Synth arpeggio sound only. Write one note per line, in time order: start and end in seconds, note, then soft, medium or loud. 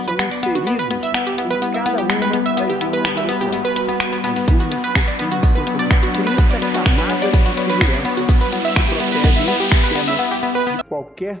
0.08 0.19 B4 loud
0.19 0.24 B3 medium
0.31 0.39 D5 medium
0.43 0.51 B3 loud
0.55 0.66 F#4 medium
0.67 0.75 B3 medium
0.79 0.86 B4 loud
0.91 0.95 B3 medium
1.03 1.14 E5 loud
1.14 1.26 B3 medium
1.27 1.38 G4 medium
1.38 1.46 B3 medium
1.51 1.61 B4 loud
1.62 1.67 B3 medium
1.74 1.82 E5 medium
1.86 1.94 B3 loud
1.98 2.09 G4 medium
2.10 2.18 B3 medium
2.22 2.29 B4 loud
2.33 2.38 B3 medium
2.46 2.57 E5 loud
2.57 2.69 B3 medium
2.70 2.81 G4 medium
2.81 2.89 B3 medium
2.93 3.04 B4 loud
3.05 3.10 B3 medium
3.17 3.25 E5 medium
3.29 3.37 B3 loud
3.41 3.52 G4 medium
3.52 3.60 B3 medium
3.65 3.72 B4 loud
3.76 3.84 B4 medium
3.89 3.96 B3 medium
4.00 4.05 B3 medium
4.12 4.17 B3 medium
4.24 4.32 B3 loud
4.36 4.44 B3 medium
4.48 4.59 B3 medium
4.60 4.71 F#4 medium
4.72 4.79 B3 medium
4.84 4.95 B4 loud
4.95 5.00 B3 medium
5.08 5.15 D5 medium
5.19 5.27 B3 loud
5.32 5.42 F#4 medium
5.43 5.51 B3 medium
5.55 5.63 B4 loud
5.67 5.72 B3 medium
5.79 5.90 D5 loud
5.91 6.02 B3 medium
6.03 6.14 F#4 medium
6.14 6.22 B3 medium
6.27 6.38 B4 loud
6.38 6.43 B3 medium
6.51 6.58 D5 medium
6.62 6.70 B3 loud
6.74 6.85 F#4 medium
6.86 6.94 B3 medium
6.98 7.05 B4 loud
7.10 7.14 B3 medium
7.22 7.33 D5 loud
7.34 7.45 B3 medium
7.46 7.57 F#4 medium
7.57 7.65 B3 medium
7.70 7.81 B4 loud
7.81 7.86 B3 medium
7.93 8.01 D5 medium
8.05 8.13 B3 loud
8.17 8.28 F#4 medium
8.29 8.37 B3 medium
8.41 8.48 B4 loud
8.52 8.57 B3 medium
8.65 8.76 E5 loud
8.76 8.88 B3 medium
8.89 9.00 G4 medium
9.00 9.08 B3 medium
9.12 9.23 B4 loud
9.24 9.29 B3 medium
9.36 9.44 E5 medium
9.48 9.56 B3 loud
9.60 9.71 G4 medium
9.72 9.79 B3 medium
9.84 9.91 B4 loud
9.95 10.00 B3 medium
10.08 10.19 E5 loud
10.19 10.31 B3 medium
10.31 10.42 G4 medium
10.43 10.51 B3 medium
10.55 10.66 B4 loud
10.67 10.71 B3 medium